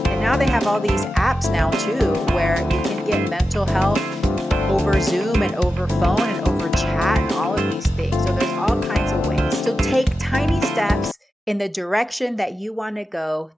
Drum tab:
RD |x-xxx-xxx-x-x-xx|x-xxx-xxx-xxx-xx|x-xxx-xxx-x-x-xx|x-xxx-xxx-xxx-xx|
HH |--p---p---p---p-|--p---p---p---p-|--p---p---p---p-|--p---p---p---p-|
SD |---oo-------o--o|---oo-------oo-o|---oo-------oo-o|----o-------o--o|
BD |o--o--o-o--o--o-|o--o----o-----o-|o--o--o-o--o--o-|o--o----o-----o-|

RD |x-xxx-xxx-x-x-xx|
HH |--p---p---p---p-|
SD |----o-------o--o|
BD |o--o--o-o--o--o-|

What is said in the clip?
And now they have all these apps now too, where you can get mental health over Zoom and over phone and over chat and all of these things. So there's all kinds of ways. So take tiny steps in the direction that you want to go.